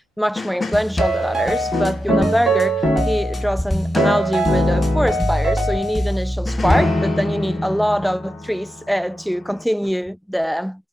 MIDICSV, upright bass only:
0, 0, Header, 1, 2, 480
1, 0, Start_track
1, 0, Key_signature, 4, "major"
1, 0, Tempo, 373599
1, 934, Time_signature, 4, 2, 24, 8
1, 12385, End_track
2, 0, Start_track
2, 0, Title_t, "Upright bass"
2, 0, Program_c, 0, 32
2, 933, Note_on_c, 0, 40, 73
2, 1843, Note_off_c, 0, 40, 0
2, 1889, Note_on_c, 0, 37, 67
2, 2799, Note_off_c, 0, 37, 0
2, 2846, Note_on_c, 0, 42, 68
2, 3590, Note_off_c, 0, 42, 0
2, 3647, Note_on_c, 0, 36, 51
2, 3797, Note_off_c, 0, 36, 0
2, 3808, Note_on_c, 0, 35, 63
2, 4551, Note_off_c, 0, 35, 0
2, 4600, Note_on_c, 0, 39, 62
2, 4752, Note_off_c, 0, 39, 0
2, 4760, Note_on_c, 0, 40, 73
2, 5673, Note_off_c, 0, 40, 0
2, 5717, Note_on_c, 0, 35, 62
2, 6465, Note_off_c, 0, 35, 0
2, 6522, Note_on_c, 0, 41, 59
2, 6672, Note_off_c, 0, 41, 0
2, 6682, Note_on_c, 0, 32, 74
2, 7428, Note_off_c, 0, 32, 0
2, 7478, Note_on_c, 0, 30, 49
2, 7631, Note_off_c, 0, 30, 0
2, 7644, Note_on_c, 0, 35, 67
2, 8557, Note_off_c, 0, 35, 0
2, 8603, Note_on_c, 0, 40, 78
2, 12385, Note_off_c, 0, 40, 0
2, 12385, End_track
0, 0, End_of_file